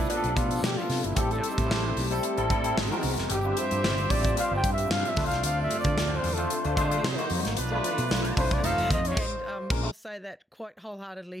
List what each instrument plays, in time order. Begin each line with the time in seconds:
Already playing: tine electric piano F3 B3 D4 A4, horn section F3 D4 B4, string machine A3 B3 D4, flugelhorn E4
0.09 tine electric piano F3 B3 D4 G4, flugelhorn D4, closed hi-hat
0.17 tine electric piano A4
0.24 fretless electric bass B1, closed hi-hat
0.37 fretless electric bass B2, flugelhorn F4, kick, closed hi-hat
0.51 closed hi-hat
0.63 fretless electric bass B2, flugelhorn G4, snare
0.77 flugelhorn F4
0.89 fretless electric bass C3, snare, open hi-hat
1.04 fretless electric bass G1, flugelhorn E4, closed hi-hat
1.16 fretless electric bass A1, tine electric piano G3 C4 E4 A4, horn section A3 G4 C5, string machine C4 G4, flugelhorn G4, kick, closed hi-hat
1.31 flugelhorn A4, closed hi-hat
1.44 closed hi-hat
1.51 flugelhorn D#4
1.58 fretless electric bass A2, flugelhorn E4, kick, closed hi-hat
1.70 fretless electric bass A1, snare
1.96 fretless electric bass B1, open hi-hat
2.11 tine electric piano G3 C4 E4 A4, closed hi-hat
2.23 closed hi-hat
2.37 fretless electric bass A1, tine electric piano G3 C4 E4 A4, closed hi-hat
2.50 fretless electric bass A2, tine electric piano G3 C4 E4 A4, kick, closed hi-hat
2.64 tine electric piano G3 C4 E4 A4, closed hi-hat
2.77 fretless electric bass G#1, horn section F#3 D#4 C5, snare
2.91 tine electric piano G#3 B3 F#4 A#4, closed hi-hat
2.98 tine electric piano C4
3.03 fretless electric bass C2, open hi-hat
3.18 fretless electric bass F1, snare, closed hi-hat
3.30 fretless electric bass G1, string machine G3 F4, horn section C4 G4 E5, flugelhorn G4, closed hi-hat
3.44 tine electric piano G3 D4 F4 B4
3.52 tine electric piano C5
3.57 flugelhorn C5, closed hi-hat
3.71 fretless electric bass G2, closed hi-hat
3.84 fretless electric bass G1, snare
3.98 closed hi-hat
4.10 fretless electric bass A1, tine electric piano G3 D4 F4 C5, flugelhorn D5, kick, open hi-hat
4.24 kick, closed hi-hat
4.36 tine electric piano G3 D4 F4 B4, flugelhorn F5, closed hi-hat
4.44 tine electric piano C5
4.51 fretless electric bass G1
4.56 flugelhorn G5
4.64 fretless electric bass G2, kick, closed hi-hat
4.73 flugelhorn E5
4.78 closed hi-hat
4.90 fretless electric bass G2, flugelhorn F5, snare
5.05 flugelhorn E5, closed hi-hat
5.16 fretless electric bass D2, string machine D3 F4, tine electric piano A3 D4 F4 B4, horn section A3 F4 D5, kick, snare, open hi-hat
5.24 tine electric piano C5, flugelhorn F5
5.31 fretless electric bass C2, snare, closed hi-hat
5.44 fretless electric bass D2, flugelhorn F5, closed hi-hat
5.62 flugelhorn E5
5.71 closed hi-hat
5.80 flugelhorn D5
5.84 fretless electric bass D3, kick, closed hi-hat
5.97 fretless electric bass D2, snare
6.16 flugelhorn C5
6.24 fretless electric bass E2, open hi-hat
6.34 tine electric piano A3, flugelhorn A4, closed hi-hat
6.38 tine electric piano D4 F4 C5
6.50 closed hi-hat
6.64 fretless electric bass D2, tine electric piano A3 D4 F4 C5, closed hi-hat
6.76 fretless electric bass D3, tine electric piano A3 D4 F4 C5, kick, closed hi-hat
6.91 tine electric piano A3 D4 F4 C5, closed hi-hat
7.04 fretless electric bass C3, horn section F#3 D#4 C5, snare
7.18 tine electric piano A#3 D#4 F#4 C5, closed hi-hat
7.30 fretless electric bass F2, open hi-hat
7.45 fretless electric bass G#1, snare, closed hi-hat
7.57 fretless electric bass B1, horn section F3 D4 B4, string machine A3 B3 D4, closed hi-hat
7.71 tine electric piano A3 D4 F4 B4
7.84 closed hi-hat
7.98 fretless electric bass B2, closed hi-hat
8.10 fretless electric bass B1, snare
8.25 closed hi-hat
8.37 fretless electric bass C2, tine electric piano A3 D4 F4 B4, flugelhorn C5, kick, open hi-hat
8.51 flugelhorn D5, kick, closed hi-hat
8.63 fretless electric bass F1, horn section F3 D#4 A4, tine electric piano F#3 D#4 F4 C5, flugelhorn F5, closed hi-hat
8.70 tine electric piano A3
8.78 fretless electric bass F1, closed hi-hat
8.91 fretless electric bass F2, flugelhorn D#5, kick, closed hi-hat
9.05 flugelhorn C#5, closed hi-hat
9.17 flugelhorn C5, kick, crash
9.70 fretless electric bass A#1, string machine F3 G#3 C#4, tine electric piano G#3 A#3 C#4 F4 A#4, kick, crash